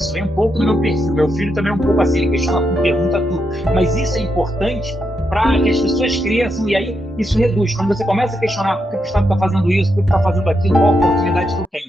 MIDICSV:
0, 0, Header, 1, 3, 480
1, 0, Start_track
1, 0, Key_signature, -1, "minor"
1, 0, Tempo, 916031
1, 954, Time_signature, 4, 2, 24, 8
1, 6105, End_track
2, 0, Start_track
2, 0, Title_t, "Upright piano"
2, 0, Program_c, 0, 0
2, 0, Control_c, 0, 64, 127
2, 0, Note_on_c, 0, 74, 41
2, 3, Control_c, 0, 64, 0
2, 82, Note_off_c, 0, 74, 0
2, 84, Control_c, 0, 64, 127
2, 289, Note_on_c, 0, 58, 45
2, 310, Note_on_c, 0, 61, 40
2, 325, Note_on_c, 0, 65, 35
2, 348, Note_on_c, 0, 67, 50
2, 937, Note_off_c, 0, 58, 0
2, 941, Note_on_c, 0, 60, 48
2, 948, Note_off_c, 0, 61, 0
2, 954, Note_on_c, 0, 62, 47
2, 955, Note_off_c, 0, 65, 0
2, 962, Control_c, 0, 64, 0
2, 967, Note_off_c, 0, 67, 0
2, 972, Note_on_c, 0, 65, 49
2, 991, Note_on_c, 0, 69, 53
2, 1058, Control_c, 0, 64, 127
2, 1295, Note_off_c, 0, 69, 0
2, 1300, Note_on_c, 0, 77, 70
2, 1303, Note_on_c, 0, 69, 62
2, 1432, Note_off_c, 0, 77, 0
2, 1434, Note_off_c, 0, 69, 0
2, 1447, Note_on_c, 0, 74, 76
2, 1448, Note_off_c, 0, 65, 0
2, 1456, Note_on_c, 0, 65, 55
2, 1768, Note_on_c, 0, 67, 39
2, 1903, Note_off_c, 0, 65, 0
2, 1921, Note_on_c, 0, 76, 73
2, 1933, Note_off_c, 0, 74, 0
2, 1933, Note_on_c, 0, 69, 58
2, 2158, Note_on_c, 0, 72, 35
2, 2393, Note_on_c, 0, 74, 38
2, 2493, Note_off_c, 0, 72, 0
2, 2618, Note_off_c, 0, 76, 0
2, 2626, Note_on_c, 0, 76, 43
2, 2774, Note_off_c, 0, 74, 0
2, 2844, Note_off_c, 0, 60, 0
2, 2852, Note_on_c, 0, 60, 47
2, 2859, Note_off_c, 0, 62, 0
2, 2867, Note_on_c, 0, 62, 45
2, 2878, Note_off_c, 0, 67, 0
2, 2891, Note_on_c, 0, 65, 46
2, 2903, Note_off_c, 0, 69, 0
2, 2911, Note_on_c, 0, 69, 53
2, 2967, Note_off_c, 0, 76, 0
2, 4083, Note_on_c, 0, 81, 33
2, 4197, Note_on_c, 0, 79, 40
2, 4225, Note_off_c, 0, 81, 0
2, 4316, Note_on_c, 0, 77, 42
2, 4363, Note_off_c, 0, 79, 0
2, 4441, Note_on_c, 0, 76, 41
2, 4544, Note_off_c, 0, 77, 0
2, 4549, Note_on_c, 0, 74, 45
2, 4646, Note_off_c, 0, 76, 0
2, 4684, Note_on_c, 0, 72, 45
2, 4699, Note_off_c, 0, 74, 0
2, 4786, Note_off_c, 0, 60, 0
2, 4793, Note_off_c, 0, 62, 0
2, 4801, Control_c, 0, 64, 0
2, 4805, Note_off_c, 0, 65, 0
2, 4815, Note_off_c, 0, 69, 0
2, 4848, Note_off_c, 0, 72, 0
2, 4908, Control_c, 0, 64, 127
2, 5296, Note_on_c, 0, 77, 63
2, 5302, Note_on_c, 0, 74, 49
2, 5592, Note_off_c, 0, 77, 0
2, 5595, Note_off_c, 0, 74, 0
2, 5605, Note_on_c, 0, 62, 46
2, 5606, Note_on_c, 0, 58, 52
2, 5610, Note_on_c, 0, 65, 51
2, 5614, Note_on_c, 0, 69, 56
2, 5631, Note_on_c, 0, 79, 75
2, 5634, Note_on_c, 0, 76, 63
2, 5741, Note_off_c, 0, 58, 0
2, 5741, Note_off_c, 0, 62, 0
2, 5743, Note_off_c, 0, 65, 0
2, 5745, Note_off_c, 0, 69, 0
2, 5761, Note_off_c, 0, 76, 0
2, 5773, Note_off_c, 0, 79, 0
2, 5774, Note_on_c, 0, 81, 90
2, 5781, Note_on_c, 0, 77, 69
2, 6105, Note_off_c, 0, 77, 0
2, 6105, Note_off_c, 0, 81, 0
2, 6105, End_track
3, 0, Start_track
3, 0, Title_t, "Upright bass"
3, 0, Program_c, 1, 32
3, 0, Note_on_c, 1, 39, 71
3, 934, Note_off_c, 1, 39, 0
3, 956, Note_on_c, 1, 38, 68
3, 1892, Note_off_c, 1, 38, 0
3, 1908, Note_on_c, 1, 33, 67
3, 2695, Note_off_c, 1, 33, 0
3, 2715, Note_on_c, 1, 39, 60
3, 2858, Note_off_c, 1, 39, 0
3, 2865, Note_on_c, 1, 38, 64
3, 3807, Note_off_c, 1, 38, 0
3, 3829, Note_on_c, 1, 45, 67
3, 4773, Note_off_c, 1, 45, 0
3, 4796, Note_on_c, 1, 43, 63
3, 5262, Note_off_c, 1, 43, 0
3, 5279, Note_on_c, 1, 41, 77
3, 5743, Note_off_c, 1, 41, 0
3, 5763, Note_on_c, 1, 40, 63
3, 6105, Note_off_c, 1, 40, 0
3, 6105, End_track
0, 0, End_of_file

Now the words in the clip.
Isso vem um pouco no meu perfil. Meu filho também é um pouco assim, ele questiona tudo, pergunta tudo. Mas isso é importante para que as pessoas cresçam, e aí isso reduz. Quando você começa a questionar por que o Estado está fazendo isso, por que está fazendo aquilo, qual a oportunidade que eu tenho.